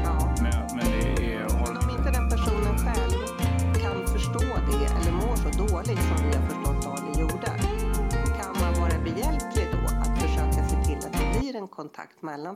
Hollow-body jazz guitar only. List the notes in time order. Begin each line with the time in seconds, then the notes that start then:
Already playing: F3 C4 D4 D#4 A#4
0.81 F3 C4 D4
0.87 D#4 A#4
2.42 F3 A#3 C4
2.47 D4 A4
3.39 F3 A#3 C4
3.44 D4 A5
5.00 F3 G#3 C4
5.05 D#4 G#4
5.96 F3 G#3 C4
6.01 D#4 G#4
7.58 G3 A#3 C4
7.64 F4 A5
8.55 G3 A#3 C4
8.61 F4 A4
10.16 F3 C4 D4
10.21 D#4 A#4
11.13 F3 C4 D4
11.19 D#4 A#4